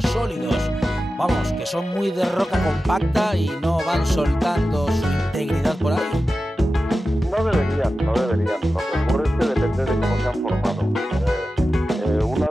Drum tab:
CC |x-------x-------|x---------------|----------------|----------------|
HH |----------------|--x-x-x-x-xxx-ox|x-x-x-x-x-xxx-ox|x-x-x-o-x-xxx-ox|
SD |o--o-o--o-----oo|-o--o--o----oo-o|-o--o--o----oo-o|-o--o--o----oo-o|
BD |o--o-o--o-------|o-o-------oo-o--|--------o-oo--o-|o-o-------oo-o--|

CC |----------------|
HH |x-x-x-o-x-xxx-ox|
SD |-o--o--o----oo-o|
BD |--------o-oo--o-|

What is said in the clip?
sólidos. Vamos, que son muy de roca compacta y no van soltando su integridad por ahí. No deberían, no deberían. Lo que ocurre es que depende de cómo se han formado. Eh, eh, una